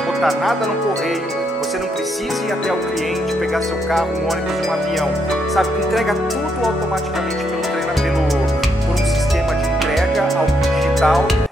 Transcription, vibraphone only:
0, 0, Header, 1, 2, 480
1, 0, Start_track
1, 0, Tempo, 666667
1, 1896, Time_signature, 4, 2, 24, 8
1, 8253, End_track
2, 0, Start_track
2, 0, Title_t, "Vibraphone"
2, 0, Program_c, 0, 11
2, 0, Note_on_c, 0, 73, 81
2, 453, Note_on_c, 0, 69, 74
2, 469, Note_off_c, 0, 73, 0
2, 562, Note_off_c, 0, 69, 0
2, 691, Note_on_c, 0, 71, 82
2, 800, Note_off_c, 0, 71, 0
2, 928, Note_on_c, 0, 73, 83
2, 1410, Note_on_c, 0, 68, 81
2, 1426, Note_off_c, 0, 73, 0
2, 1892, Note_on_c, 0, 69, 83
2, 1907, Note_off_c, 0, 68, 0
2, 2363, Note_off_c, 0, 69, 0
2, 2372, Note_on_c, 0, 69, 79
2, 2610, Note_on_c, 0, 71, 91
2, 2621, Note_off_c, 0, 69, 0
2, 2836, Note_off_c, 0, 71, 0
2, 2855, Note_on_c, 0, 73, 93
2, 3334, Note_on_c, 0, 74, 97
2, 3350, Note_off_c, 0, 73, 0
2, 3815, Note_on_c, 0, 69, 74
2, 3829, Note_off_c, 0, 74, 0
2, 5227, Note_off_c, 0, 69, 0
2, 5259, Note_on_c, 0, 71, 85
2, 5742, Note_on_c, 0, 73, 97
2, 5752, Note_off_c, 0, 71, 0
2, 6430, Note_off_c, 0, 73, 0
2, 6465, Note_on_c, 0, 74, 101
2, 6704, Note_on_c, 0, 76, 104
2, 6707, Note_off_c, 0, 74, 0
2, 7182, Note_on_c, 0, 73, 98
2, 7194, Note_off_c, 0, 76, 0
2, 7665, Note_on_c, 0, 71, 88
2, 7673, Note_off_c, 0, 73, 0
2, 7884, Note_off_c, 0, 71, 0
2, 7903, Note_on_c, 0, 69, 85
2, 8253, Note_off_c, 0, 69, 0
2, 8253, End_track
0, 0, End_of_file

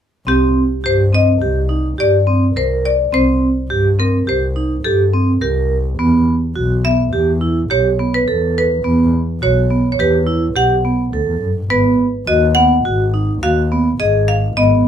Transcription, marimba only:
0, 0, Header, 1, 2, 480
1, 0, Start_track
1, 0, Tempo, 572519
1, 220, Time_signature, 5, 2, 24, 8
1, 12475, End_track
2, 0, Start_track
2, 0, Title_t, "Marimba"
2, 0, Program_c, 0, 12
2, 236, Note_on_c, 0, 67, 66
2, 719, Note_on_c, 0, 72, 74
2, 722, Note_off_c, 0, 67, 0
2, 957, Note_off_c, 0, 72, 0
2, 960, Note_on_c, 0, 75, 74
2, 1677, Note_on_c, 0, 74, 74
2, 1691, Note_off_c, 0, 75, 0
2, 2154, Note_on_c, 0, 72, 66
2, 2162, Note_off_c, 0, 74, 0
2, 2393, Note_off_c, 0, 72, 0
2, 2393, Note_on_c, 0, 74, 67
2, 2631, Note_on_c, 0, 72, 75
2, 2633, Note_off_c, 0, 74, 0
2, 3350, Note_on_c, 0, 70, 62
2, 3366, Note_off_c, 0, 72, 0
2, 3591, Note_off_c, 0, 70, 0
2, 3595, Note_on_c, 0, 72, 60
2, 4062, Note_on_c, 0, 69, 64
2, 4080, Note_off_c, 0, 72, 0
2, 4542, Note_on_c, 0, 67, 49
2, 4553, Note_off_c, 0, 69, 0
2, 4874, Note_off_c, 0, 67, 0
2, 5741, Note_on_c, 0, 76, 69
2, 6463, Note_on_c, 0, 73, 72
2, 6480, Note_off_c, 0, 76, 0
2, 6827, Note_on_c, 0, 71, 66
2, 6830, Note_off_c, 0, 73, 0
2, 7184, Note_off_c, 0, 71, 0
2, 7194, Note_on_c, 0, 71, 62
2, 7904, Note_on_c, 0, 73, 72
2, 7926, Note_off_c, 0, 71, 0
2, 8309, Note_off_c, 0, 73, 0
2, 8319, Note_on_c, 0, 73, 50
2, 8377, Note_off_c, 0, 73, 0
2, 8384, Note_on_c, 0, 71, 64
2, 8857, Note_on_c, 0, 78, 72
2, 8874, Note_off_c, 0, 71, 0
2, 9544, Note_off_c, 0, 78, 0
2, 9811, Note_on_c, 0, 71, 73
2, 10290, Note_on_c, 0, 75, 75
2, 10309, Note_off_c, 0, 71, 0
2, 10519, Note_on_c, 0, 78, 83
2, 10541, Note_off_c, 0, 75, 0
2, 11259, Note_on_c, 0, 77, 78
2, 11271, Note_off_c, 0, 78, 0
2, 11734, Note_on_c, 0, 75, 68
2, 11753, Note_off_c, 0, 77, 0
2, 11973, Note_on_c, 0, 77, 71
2, 11984, Note_off_c, 0, 75, 0
2, 12215, Note_on_c, 0, 75, 77
2, 12223, Note_off_c, 0, 77, 0
2, 12475, Note_off_c, 0, 75, 0
2, 12475, End_track
0, 0, End_of_file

